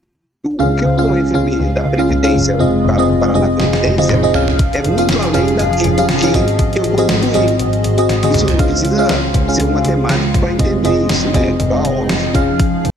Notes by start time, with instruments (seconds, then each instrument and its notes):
0.59 double bass C#2, fm electric piano C#3 C#4 F4 G#4 F5, ambient pad C#3 G#3 F4
0.84 double bass C#2
0.98 fm electric piano C#4 F4 G#4 F5
1.09 double bass C#2
1.34 double bass C#2, fm electric piano C#4 F4 G#4 F5
1.60 double bass C#2
1.85 double bass C#2
1.98 fm electric piano C#4 F4 G#4 F5
2.10 double bass C#2
2.23 fm electric piano C#4 F4 G#4 F5
2.35 double bass F#1
2.59 double bass F1, ambient pad F3 D#4 G#4, fm electric piano C4 F4 G#4 D#5
2.85 double bass F1
2.98 fm electric piano C4 F4 G#4 D#5
3.10 double bass F1
3.34 double bass F1, fm electric piano C4 F4 G#4 D#5
3.60 double bass F1, snare
3.73 snare
3.85 double bass F1
3.98 fm electric piano C4 F4 G#4 D#5, high tom
4.09 double bass F1, mid tom
4.23 fm electric piano C4 F4 G#4 D#5
4.34 double bass F1, fm electric piano C#4 F4 G#4 F5, ambient pad C#4, floor tom
4.48 floor tom
4.59 kick, closed hi-hat
4.73 closed hi-hat
4.84 double bass F1, closed hi-hat
4.98 fm electric piano C#4 F4 G#4 F5, closed hi-hat
5.09 double bass F1, snare, closed hi-hat
5.23 closed hi-hat
5.33 double bass F1, fm electric piano C#4 F4 G#4 F5, closed hi-hat
5.48 closed hi-hat
5.59 double bass F1, closed hi-hat
5.73 closed hi-hat
5.84 double bass F1, closed hi-hat
5.98 fm electric piano C#4 F4 G#4 F5, closed hi-hat
6.09 double bass F1, snare, closed hi-hat
6.23 fm electric piano C#4 F4 G#4 F5, closed hi-hat
6.34 double bass G#1, fm electric piano G#2 C4 F#4 G#4 D#5, ambient pad G#3 F#4 C5, kick, closed hi-hat
6.48 closed hi-hat
6.59 kick, closed hi-hat
6.73 closed hi-hat
6.84 double bass G#1, closed hi-hat
6.98 fm electric piano C4 F#4 G#4 D#5, closed hi-hat
7.09 double bass G#1, snare, closed hi-hat
7.23 closed hi-hat
7.34 double bass G#1, fm electric piano C4 F#4 G#4 D#5, closed hi-hat
7.48 closed hi-hat
7.59 double bass G#1, closed hi-hat
7.73 closed hi-hat
7.84 double bass G#1, closed hi-hat
7.98 fm electric piano C4 F#4 G#4 D#5, closed hi-hat
8.09 double bass G#1, snare, closed hi-hat
8.23 fm electric piano C4 F#4 G#4 D#5, closed hi-hat, high tom
8.34 double bass C2, closed hi-hat, mid tom
8.48 closed hi-hat, floor tom
8.59 double bass C#2, fm electric piano C#3 C#4 F4 G#4 F5, ambient pad C#3 G#3 F4, kick, closed hi-hat
8.84 double bass C#2, closed hi-hat
8.98 fm electric piano C#4 F4 G#4 F5
9.09 double bass C#2, snare, closed hi-hat
9.34 double bass C#2, kick, closed hi-hat
9.48 fm electric piano C#4 F4 G#4 F5
9.59 double bass C#2, closed hi-hat
9.84 double bass C#2, closed hi-hat
10.09 double bass C#2, snare, closed hi-hat
10.34 double bass F#1, kick, closed hi-hat
10.59 double bass F1, ambient pad F3 D#4 G#4, fm electric piano C4 F4 G#4 D#5, kick, closed hi-hat
10.84 double bass F1, fm electric piano C4 F4 G#4 D#5, closed hi-hat
11.09 double bass F1, snare, closed hi-hat
11.34 double bass F1, fm electric piano C4 F4 G#4 D#5, kick, closed hi-hat
11.60 double bass F1, closed hi-hat
11.84 double bass F1, closed hi-hat
12.09 double bass F1, snare, closed hi-hat
12.34 double bass F1, fm electric piano C#4 F4 G#4 F5, ambient pad C#4, kick, closed hi-hat
12.59 kick, closed hi-hat
12.85 double bass F1, closed hi-hat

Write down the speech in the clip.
o que eu vou receber da Previdência, caso Paraná Previdência, é muito além daquilo que eu contribuí. Isso não precisa ser um matemático para entender isso, né? Tá óbvio.